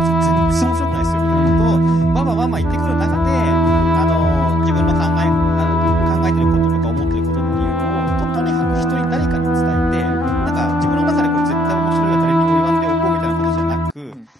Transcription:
Already playing: synth drone E2 E3, duduk E4
1.04 duduk E4
2.64 duduk D4
3.16 duduk E4
4.19 duduk E4
4.72 duduk D4
5.25 duduk E4
7.34 duduk C4
8.38 duduk B3
9.43 duduk B3
10.23 duduk C4
10.47 duduk D4
11.52 duduk E4

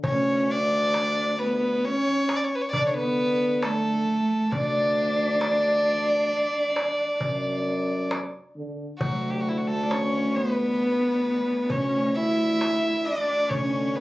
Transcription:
0.04 tuba D2, cello C#4, violin C#5, darbuka dum
0.50 cello D4, violin D5
0.94 darbuka tek
1.39 cello B3, violin B4, darbuka ka
1.84 cello C#4, violin C#5
2.29 darbuka tek
2.36 violin D5
2.44 violin C#5
2.55 violin B4
2.62 violin C#5
2.72 tuba D3, cello D4, violin D5, darbuka dum
2.87 violin C#5
2.94 cello B3, violin B4
3.19 darbuka ka
3.62 cello A3, violin A4, darbuka tek
4.51 tuba D2, cello D4, violin D5, darbuka dum
4.97 darbuka ka
5.41 darbuka tek
6.76 darbuka tek
7.21 tuba F#2, darbuka dum
7.65 darbuka ka
8.11 darbuka tek
8.56 tuba D3
8.99 tuba D2, cello section D2, cello F#3, violin F#4, darbuka dum
9.30 violin G4
9.41 violin F#4
9.46 violin E4, darbuka ka
9.58 violin F#4
9.68 cello A3, violin A4
9.83 cello D4
9.91 cello C#4, violin C#5, darbuka tek
10.35 cello B3, violin B4, darbuka ka
11.70 tuba D2, cello C#4, violin C#5, darbuka dum
12.16 cello E4, violin E5
12.61 darbuka tek
13.05 cello D4, violin D5
13.50 tuba D3, cello C#4, violin C#5, darbuka dum
13.96 cello B3, violin B4, darbuka ka

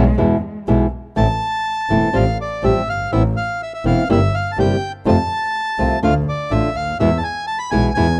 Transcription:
Already playing: double bass B1, cello G#3
0.18 double bass E2, nylon-string guitar B2 E3 G#3 B3 E4
0.68 double bass B1, nylon-string guitar B2 E3 G#3 B3 E4
1.16 double bass A1, nylon-string guitar E3 A3 C4 E4, bandoneon A5
1.90 double bass E1, nylon-string guitar E3 A3 C4 E4
2.13 double bass A1, nylon-string guitar F3 G3 C4 G4, bandoneon F5
2.41 bandoneon D5
2.63 double bass A1, nylon-string guitar F3 G3 C4 G4, bandoneon E5
2.87 double bass G1, bandoneon F5
3.12 double bass A1, nylon-string guitar E3 B3 C4 E4, bandoneon E5
3.37 bandoneon F5
3.63 bandoneon E5
3.74 bandoneon E5
3.85 double bass E1, nylon-string guitar E3 B3 C4 E4, bandoneon F5
4.09 double bass G1, nylon-string guitar C3 G3 A#3 E4 G4, bandoneon E5
4.34 bandoneon F5
4.52 bandoneon A5
4.58 double bass G1, nylon-string guitar C3 G3 A#3 E4 G4, bandoneon G5
5.06 double bass F2, nylon-string guitar C3 F3 A3 C4 F4, bandoneon A5
5.78 double bass C2, nylon-string guitar C3 F3 A3 C4 F4
6.02 double bass D2, nylon-string guitar D3 A3 D4 F4, bandoneon F5
6.29 bandoneon D5
6.50 double bass A1, nylon-string guitar D3 A3 D4 F4, bandoneon E5
6.75 double bass D2, bandoneon F5
6.99 double bass E2, nylon-string guitar B2 E3 G#3 B3 E4, bandoneon E5
7.18 bandoneon A5
7.23 bandoneon G#5
7.47 bandoneon A5
7.59 bandoneon B5
7.71 double bass B1, nylon-string guitar B2 E3 G#3 B3 E4, bandoneon G#5
7.94 double bass E2, nylon-string guitar B2 E3 G#3 B3 E4, bandoneon G#5

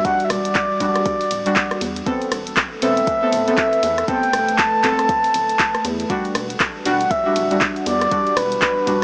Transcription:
Already playing: ambient pad G3 D4 F#4
0.05 synth stab G3 D4 F#4, soft synth lead F#5, kick, closed hi-hat, ride
0.20 closed hi-hat
0.24 soft synth lead E5
0.30 analog synth bass E1, soft synth lead D5, cross-stick, open hi-hat, ride
0.45 closed hi-hat
0.55 kick, clap, closed hi-hat, ride
0.80 analog synth bass E1, synth stab G3 D4 F#4, kick, open hi-hat, ride
0.96 cross-stick, closed hi-hat
1.06 kick, closed hi-hat, ride
1.21 open hi-hat
1.31 analog synth bass D1, open hi-hat, ride
1.46 synth stab G3 D4 F#4, closed hi-hat
1.56 kick, clap, closed hi-hat, ride
1.71 cross-stick, closed hi-hat
1.81 analog synth bass E2, open hi-hat, ride
1.96 closed hi-hat
2.06 ambient pad A3 A4 B4, synth stab B3 C4 A4, kick, closed hi-hat, ride
2.22 closed hi-hat
2.32 analog synth bass E1, cross-stick, open hi-hat, ride
2.47 closed hi-hat
2.57 kick, clap, closed hi-hat, ride
2.82 analog synth bass E1, synth stab B3 C4 A4, soft synth lead E5, open hi-hat, ride
2.97 closed hi-hat
3.07 kick, closed hi-hat, ride
3.22 synth stab B3 C4 A4
3.33 analog synth bass D1, open hi-hat, ride
3.48 synth stab B3 C4 A4, closed hi-hat
3.58 soft synth lead E5, kick, clap, closed hi-hat, ride
3.73 closed hi-hat
3.83 analog synth bass E2, open hi-hat, ride
3.98 cross-stick, closed hi-hat
4.08 synth stab B3 C4 A4, soft synth lead G5, kick, closed hi-hat, ride
4.23 closed hi-hat
4.33 analog synth bass E1, cross-stick, open hi-hat, ride
4.49 closed hi-hat
4.58 soft synth lead A5, kick, clap, closed hi-hat, ride
4.84 analog synth bass E1, synth stab B3 C4 A4, kick, clap, open hi-hat, ride
4.99 cross-stick, closed hi-hat
5.09 kick, closed hi-hat, ride
5.24 open hi-hat
5.34 analog synth bass D1, open hi-hat, ride
5.49 closed hi-hat
5.59 kick, clap, closed hi-hat, ride
5.75 cross-stick, closed hi-hat
5.85 analog synth bass E2, open hi-hat, ride
6.00 closed hi-hat
6.10 synth stab G3 D4 F#4, ambient pad G3 D4 F#4, kick, closed hi-hat, ride
6.25 closed hi-hat
6.35 analog synth bass E1, cross-stick, open hi-hat, ride
6.50 closed hi-hat
6.60 kick, clap, closed hi-hat, ride
6.85 analog synth bass E1, synth stab G3 D4 F#4, soft synth lead F#5, open hi-hat, ride
7.01 closed hi-hat
7.11 soft synth lead E5, kick, closed hi-hat, ride
7.26 synth stab G3 D4 F#4
7.36 analog synth bass D1, open hi-hat, ride
7.51 synth stab G3 D4 F#4, closed hi-hat
7.61 kick, clap, closed hi-hat, ride
7.76 closed hi-hat
7.86 analog synth bass E2, soft synth lead D5, open hi-hat, ride
8.01 cross-stick, closed hi-hat
8.11 synth stab G3 D4 F#4, kick, closed hi-hat, ride
8.27 closed hi-hat
8.37 analog synth bass E1, soft synth lead B4, cross-stick, open hi-hat, ride
8.52 closed hi-hat
8.62 soft synth lead B4, kick, clap, closed hi-hat, ride
8.87 analog synth bass E1, synth stab G3 D4 F#4, kick, open hi-hat, ride

